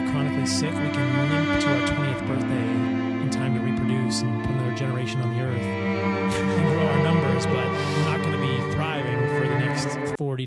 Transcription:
cello
Already playing: G2 C4 E4
0.63 D4
2.23 A2 C4 F4
3.30 A3 F4
3.84 D4
4.39 E4
4.93 F4
5.47 G2 G3 E4 A#4
6.02 D4
6.57 E3 G4
7.72 D3 A#4
8.92 C3 D3 A4
10.12 C3 A4

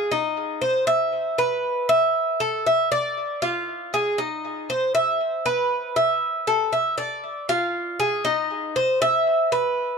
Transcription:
cuban tres
Already playing: G#4
0.11 D#4
0.61 C5
0.87 E5
1.38 B4
1.89 E5
2.40 A4
2.66 E5
2.92 D5
3.42 F4
3.94 G#4
4.18 D#4
4.70 C5
4.95 E5
5.46 B4
5.96 E5
6.47 A4
6.73 E5
6.98 D5
7.49 F4
8.00 G#4
8.25 D#4
8.76 C5
9.02 E5
9.52 B4

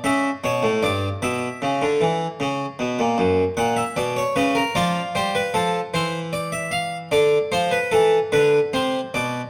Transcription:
harpsichord
0.04 C#3 E5
0.44 B2 C#5
0.63 A2
0.83 G2 D5
1.22 B2 E5
1.62 C#3
1.82 D3
2.01 E3
2.40 C#3
2.79 B2
2.99 A#2
3.18 F#2
3.57 A#2 F#5
3.77 E5
3.96 B2 D5
4.16 C#5
4.36 C#3 B4
4.55 A#4
4.75 F3 F4 D5
5.15 G3 C5
5.35 B4
5.54 F3 A4
5.94 E3 C5
6.33 D5
6.52 E5
6.71 F5
7.12 D3 D5
7.52 F3 C5
7.71 B4
7.92 E3 A4
8.32 D3 B4
8.73 C3 C5
9.14 B2 D5

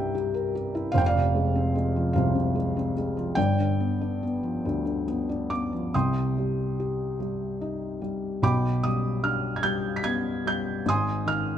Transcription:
felt piano
Already playing: C2 G2 C3 G3 E4 G4 A#4 E5 G5 A#5
0.15 G4
0.34 A#4
0.55 G4
0.75 E4
0.92 F1 F2 C5 F5
0.98 G5
1.06 D5 F5
1.15 C3
1.35 G#3
1.55 C4
1.75 G#3
1.96 F3
2.13 C2 C3 C5 F5
2.35 C3
2.55 G#3
2.76 C4
2.97 G#3
3.17 F3
3.35 G1 G2 D5 G5
3.59 D3
3.80 B3
4.01 D4
4.23 B3
4.43 F3
4.65 D2 D3
4.86 D3
5.08 B3
5.29 D4
5.50 B3 D6
5.73 F3
5.94 C2 C3 G5 C6 D#6
6.38 G3
6.80 G4
7.20 G3
7.61 D#4
8.02 G3
8.42 B1 B2 G5 B5 D6
8.83 G3 D#6
9.23 D4 F6
9.56 G#6
9.63 G3 G6
9.96 B6
10.04 B3 G#6
10.46 G3 G6
10.86 G#1 G#2 G#5 C6 D#6
11.26 D#3 F6

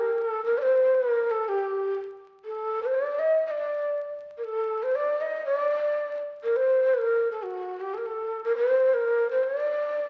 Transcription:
ney
Already playing: A#4
0.21 A4
0.45 A#4
0.58 D5
0.62 C5
0.95 A#4
1.31 A4
1.45 G4 A4
2.45 A4
2.82 C5
2.94 D5
3.19 D#5
3.46 D#5
3.51 D5
4.38 A#4
4.44 A4
4.83 C5
4.95 D5
5.21 D#5
5.45 C#5
5.56 D5
6.44 A#4
6.56 C5
6.94 B4
6.98 A#4
7.31 A4
7.44 F#4
7.80 G4
7.94 A4 A#4
8.06 A4
8.44 A#4
8.57 C5
8.94 A#4
9.31 C5
9.43 D5

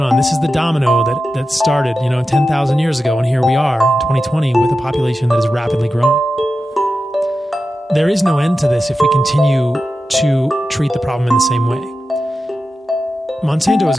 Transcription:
music box
Already playing: D5
0.11 C4 G5
0.48 G4
0.86 E5 C6
1.24 G4
1.60 E5 A5
1.96 C5
2.32 E4 G5
2.69 C5
3.05 E5
3.43 C5 G5
3.80 E5 C6
4.18 C5
4.54 F4 A5
4.93 A4
5.30 D5 D6
5.67 A4
6.03 D5 C6
6.38 A4
6.76 G4 B5
7.14 D5
7.53 F5 E6
7.90 D5
8.26 F5 D6
8.63 D5
9.00 A4 C6
9.38 C5 E5
9.75 G4 E6
10.14 C5 E5
10.51 G4 D6
10.90 B4 F5
11.30 C4 C6
11.71 G4
12.10 E5
12.49 G4
12.89 E5
13.29 C5
13.67 C4 G5
13.87 E5

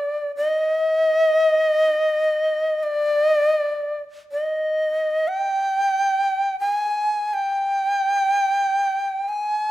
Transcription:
shakuhachi
Already playing: D5
0.36 D#5
2.83 D5
4.32 D#5
5.28 G5
6.60 G#5
7.34 G5
9.29 G#5

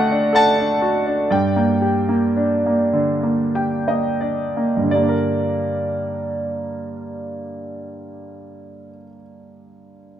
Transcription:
grand piano
Already playing: D3 A3 D4 F#4 A4 D5 D#5 F#5 G5 A5
0.11 D4
0.33 A4 F#5 A5
0.59 D4
0.82 F#4
1.06 D4
1.30 G2 D5 G5
1.56 A#3
1.82 G4
2.09 A#3
2.37 D4
2.66 A#3
2.93 D3
3.23 A#3
3.55 G4 G5
3.88 A#3 D#5
4.21 D4 D5
4.57 A#3
4.77 G2
4.83 D3
4.90 G3 D5
4.95 A#3
5.02 D4
5.09 A#4

